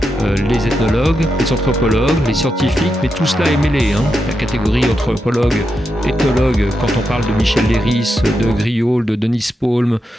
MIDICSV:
0, 0, Header, 1, 5, 480
1, 0, Start_track
1, 0, Key_signature, 5, "minor"
1, 0, Tempo, 342857
1, 1478, Time_signature, 4, 2, 24, 8
1, 12121, End_track
2, 0, Start_track
2, 0, Title_t, "Synth drone"
2, 0, Program_c, 0, 95
2, 0, Note_on_c, 0, 54, 81
2, 0, Note_on_c, 0, 61, 74
2, 0, Note_on_c, 0, 70, 90
2, 5262, Note_off_c, 0, 61, 0
2, 5262, Note_off_c, 0, 70, 0
2, 5263, Note_off_c, 0, 54, 0
2, 5318, Note_on_c, 0, 56, 78
2, 5318, Note_on_c, 0, 63, 74
2, 5318, Note_on_c, 0, 71, 88
2, 9120, Note_off_c, 0, 63, 0
2, 9157, Note_on_c, 0, 61, 73
2, 12121, Note_off_c, 0, 56, 0
2, 12121, Note_off_c, 0, 61, 0
2, 12121, Note_off_c, 0, 71, 0
2, 12121, End_track
3, 0, Start_track
3, 0, Title_t, "Detuned saw bass"
3, 0, Program_c, 1, 39
3, 1239, Note_on_c, 1, 34, 99
3, 1459, Note_off_c, 1, 34, 0
3, 1479, Note_on_c, 1, 30, 99
3, 2659, Note_off_c, 1, 30, 0
3, 3638, Note_on_c, 1, 42, 100
3, 5299, Note_off_c, 1, 42, 0
3, 5318, Note_on_c, 1, 32, 98
3, 6499, Note_off_c, 1, 32, 0
3, 8918, Note_on_c, 1, 35, 100
3, 9139, Note_off_c, 1, 35, 0
3, 9158, Note_on_c, 1, 32, 95
3, 10339, Note_off_c, 1, 32, 0
3, 12121, End_track
4, 0, Start_track
4, 0, Title_t, "Wobble bass"
4, 0, Program_c, 2, 39
4, 38, Note_on_c, 2, 30, 100
4, 1219, Note_off_c, 2, 30, 0
4, 2678, Note_on_c, 2, 34, 100
4, 3379, Note_off_c, 2, 34, 0
4, 6518, Note_on_c, 2, 35, 97
4, 7219, Note_off_c, 2, 35, 0
4, 7719, Note_on_c, 2, 32, 101
4, 8899, Note_off_c, 2, 32, 0
4, 10358, Note_on_c, 2, 35, 97
4, 11059, Note_off_c, 2, 35, 0
4, 11559, Note_on_c, 2, 32, 99
4, 12121, Note_off_c, 2, 32, 0
4, 12121, End_track
5, 0, Start_track
5, 0, Title_t, "Drums"
5, 37, Note_on_c, 9, 38, 117
5, 37, Note_on_c, 9, 42, 93
5, 177, Note_off_c, 9, 38, 0
5, 177, Note_off_c, 9, 42, 0
5, 278, Note_on_c, 9, 42, 68
5, 398, Note_on_c, 9, 36, 60
5, 418, Note_off_c, 9, 42, 0
5, 518, Note_on_c, 9, 42, 92
5, 538, Note_off_c, 9, 36, 0
5, 658, Note_off_c, 9, 42, 0
5, 758, Note_on_c, 9, 42, 67
5, 898, Note_off_c, 9, 42, 0
5, 998, Note_on_c, 9, 38, 116
5, 998, Note_on_c, 9, 42, 94
5, 1118, Note_on_c, 9, 37, 46
5, 1138, Note_off_c, 9, 38, 0
5, 1138, Note_off_c, 9, 42, 0
5, 1238, Note_off_c, 9, 37, 0
5, 1238, Note_on_c, 9, 36, 104
5, 1238, Note_on_c, 9, 37, 46
5, 1238, Note_on_c, 9, 42, 64
5, 1378, Note_off_c, 9, 36, 0
5, 1378, Note_off_c, 9, 37, 0
5, 1378, Note_off_c, 9, 42, 0
5, 1478, Note_on_c, 9, 36, 114
5, 1478, Note_on_c, 9, 42, 95
5, 1618, Note_off_c, 9, 36, 0
5, 1618, Note_off_c, 9, 42, 0
5, 1718, Note_on_c, 9, 42, 69
5, 1838, Note_on_c, 9, 37, 36
5, 1858, Note_off_c, 9, 42, 0
5, 1958, Note_on_c, 9, 38, 114
5, 1958, Note_on_c, 9, 42, 95
5, 1978, Note_off_c, 9, 37, 0
5, 2098, Note_off_c, 9, 38, 0
5, 2098, Note_off_c, 9, 42, 0
5, 2198, Note_on_c, 9, 42, 70
5, 2338, Note_off_c, 9, 42, 0
5, 2438, Note_on_c, 9, 42, 96
5, 2578, Note_off_c, 9, 42, 0
5, 2678, Note_on_c, 9, 36, 100
5, 2678, Note_on_c, 9, 42, 70
5, 2818, Note_off_c, 9, 36, 0
5, 2818, Note_off_c, 9, 42, 0
5, 2918, Note_on_c, 9, 38, 112
5, 2918, Note_on_c, 9, 42, 94
5, 3038, Note_on_c, 9, 36, 105
5, 3058, Note_off_c, 9, 38, 0
5, 3058, Note_off_c, 9, 42, 0
5, 3158, Note_on_c, 9, 37, 47
5, 3158, Note_on_c, 9, 42, 68
5, 3178, Note_off_c, 9, 36, 0
5, 3298, Note_off_c, 9, 37, 0
5, 3298, Note_off_c, 9, 42, 0
5, 3399, Note_on_c, 9, 42, 96
5, 3539, Note_off_c, 9, 42, 0
5, 3638, Note_on_c, 9, 42, 70
5, 3758, Note_on_c, 9, 36, 105
5, 3758, Note_on_c, 9, 37, 35
5, 3778, Note_off_c, 9, 42, 0
5, 3878, Note_on_c, 9, 38, 115
5, 3878, Note_on_c, 9, 42, 98
5, 3898, Note_off_c, 9, 36, 0
5, 3898, Note_off_c, 9, 37, 0
5, 4018, Note_off_c, 9, 38, 0
5, 4018, Note_off_c, 9, 42, 0
5, 4118, Note_on_c, 9, 42, 73
5, 4238, Note_on_c, 9, 36, 61
5, 4258, Note_off_c, 9, 42, 0
5, 4358, Note_on_c, 9, 37, 34
5, 4358, Note_on_c, 9, 42, 100
5, 4378, Note_off_c, 9, 36, 0
5, 4498, Note_off_c, 9, 37, 0
5, 4498, Note_off_c, 9, 42, 0
5, 4598, Note_on_c, 9, 42, 69
5, 4738, Note_off_c, 9, 42, 0
5, 4838, Note_on_c, 9, 38, 118
5, 4838, Note_on_c, 9, 42, 98
5, 4959, Note_on_c, 9, 37, 48
5, 4978, Note_off_c, 9, 38, 0
5, 4978, Note_off_c, 9, 42, 0
5, 5078, Note_on_c, 9, 36, 104
5, 5079, Note_off_c, 9, 37, 0
5, 5079, Note_on_c, 9, 37, 48
5, 5079, Note_on_c, 9, 42, 70
5, 5218, Note_off_c, 9, 36, 0
5, 5219, Note_off_c, 9, 37, 0
5, 5219, Note_off_c, 9, 42, 0
5, 5318, Note_on_c, 9, 36, 122
5, 5318, Note_on_c, 9, 42, 96
5, 5318, Note_on_c, 9, 49, 75
5, 5458, Note_off_c, 9, 36, 0
5, 5458, Note_off_c, 9, 42, 0
5, 5458, Note_off_c, 9, 49, 0
5, 5558, Note_on_c, 9, 42, 68
5, 5678, Note_on_c, 9, 37, 37
5, 5698, Note_off_c, 9, 42, 0
5, 5798, Note_on_c, 9, 38, 121
5, 5798, Note_on_c, 9, 42, 97
5, 5818, Note_off_c, 9, 37, 0
5, 5938, Note_off_c, 9, 38, 0
5, 5938, Note_off_c, 9, 42, 0
5, 6038, Note_on_c, 9, 42, 72
5, 6178, Note_off_c, 9, 42, 0
5, 6278, Note_on_c, 9, 42, 98
5, 6418, Note_off_c, 9, 42, 0
5, 6518, Note_on_c, 9, 36, 112
5, 6518, Note_on_c, 9, 42, 69
5, 6658, Note_off_c, 9, 36, 0
5, 6658, Note_off_c, 9, 42, 0
5, 6758, Note_on_c, 9, 38, 121
5, 6758, Note_on_c, 9, 42, 97
5, 6878, Note_on_c, 9, 36, 108
5, 6898, Note_off_c, 9, 38, 0
5, 6898, Note_off_c, 9, 42, 0
5, 6998, Note_on_c, 9, 37, 51
5, 6998, Note_on_c, 9, 42, 69
5, 7018, Note_off_c, 9, 36, 0
5, 7138, Note_off_c, 9, 37, 0
5, 7138, Note_off_c, 9, 42, 0
5, 7238, Note_on_c, 9, 42, 92
5, 7378, Note_off_c, 9, 42, 0
5, 7479, Note_on_c, 9, 42, 66
5, 7598, Note_on_c, 9, 36, 113
5, 7598, Note_on_c, 9, 37, 39
5, 7619, Note_off_c, 9, 42, 0
5, 7718, Note_on_c, 9, 38, 122
5, 7718, Note_on_c, 9, 42, 94
5, 7738, Note_off_c, 9, 36, 0
5, 7738, Note_off_c, 9, 37, 0
5, 7858, Note_off_c, 9, 38, 0
5, 7858, Note_off_c, 9, 42, 0
5, 7958, Note_on_c, 9, 42, 68
5, 8079, Note_on_c, 9, 36, 64
5, 8098, Note_off_c, 9, 42, 0
5, 8198, Note_on_c, 9, 42, 96
5, 8219, Note_off_c, 9, 36, 0
5, 8338, Note_off_c, 9, 42, 0
5, 8439, Note_on_c, 9, 42, 67
5, 8579, Note_off_c, 9, 42, 0
5, 8678, Note_on_c, 9, 38, 122
5, 8678, Note_on_c, 9, 42, 95
5, 8799, Note_on_c, 9, 37, 50
5, 8818, Note_off_c, 9, 38, 0
5, 8818, Note_off_c, 9, 42, 0
5, 8918, Note_off_c, 9, 37, 0
5, 8918, Note_on_c, 9, 36, 113
5, 8918, Note_on_c, 9, 37, 51
5, 8918, Note_on_c, 9, 42, 67
5, 9058, Note_off_c, 9, 36, 0
5, 9058, Note_off_c, 9, 37, 0
5, 9058, Note_off_c, 9, 42, 0
5, 9158, Note_on_c, 9, 36, 127
5, 9158, Note_on_c, 9, 42, 93
5, 9298, Note_off_c, 9, 36, 0
5, 9298, Note_off_c, 9, 42, 0
5, 9398, Note_on_c, 9, 42, 64
5, 9518, Note_on_c, 9, 37, 37
5, 9538, Note_off_c, 9, 42, 0
5, 9638, Note_on_c, 9, 38, 124
5, 9638, Note_on_c, 9, 42, 93
5, 9658, Note_off_c, 9, 37, 0
5, 9778, Note_off_c, 9, 38, 0
5, 9778, Note_off_c, 9, 42, 0
5, 9878, Note_on_c, 9, 42, 66
5, 10018, Note_off_c, 9, 42, 0
5, 10118, Note_on_c, 9, 42, 95
5, 10258, Note_off_c, 9, 42, 0
5, 10358, Note_on_c, 9, 36, 113
5, 10358, Note_on_c, 9, 42, 65
5, 10498, Note_off_c, 9, 36, 0
5, 10498, Note_off_c, 9, 42, 0
5, 10598, Note_on_c, 9, 38, 123
5, 10598, Note_on_c, 9, 42, 90
5, 10718, Note_on_c, 9, 36, 118
5, 10738, Note_off_c, 9, 38, 0
5, 10738, Note_off_c, 9, 42, 0
5, 10838, Note_on_c, 9, 37, 50
5, 10838, Note_on_c, 9, 42, 65
5, 10858, Note_off_c, 9, 36, 0
5, 10978, Note_off_c, 9, 37, 0
5, 10978, Note_off_c, 9, 42, 0
5, 11078, Note_on_c, 9, 42, 91
5, 11218, Note_off_c, 9, 42, 0
5, 11319, Note_on_c, 9, 42, 62
5, 11438, Note_on_c, 9, 36, 113
5, 11439, Note_on_c, 9, 37, 36
5, 11459, Note_off_c, 9, 42, 0
5, 11559, Note_on_c, 9, 38, 124
5, 11559, Note_on_c, 9, 42, 91
5, 11578, Note_off_c, 9, 36, 0
5, 11579, Note_off_c, 9, 37, 0
5, 11699, Note_off_c, 9, 38, 0
5, 11699, Note_off_c, 9, 42, 0
5, 11799, Note_on_c, 9, 42, 64
5, 11918, Note_on_c, 9, 36, 65
5, 11939, Note_off_c, 9, 42, 0
5, 12039, Note_on_c, 9, 42, 91
5, 12058, Note_off_c, 9, 36, 0
5, 12121, Note_off_c, 9, 42, 0
5, 12121, End_track
0, 0, End_of_file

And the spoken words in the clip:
euh, les ethnologues, les anthropologues, les scientifiques, mais tout cela est mêlé. Hein. La catégorie anthropologue, ethnologue, quand on parle de Michel Léris, de Griol, de Denis Paulm,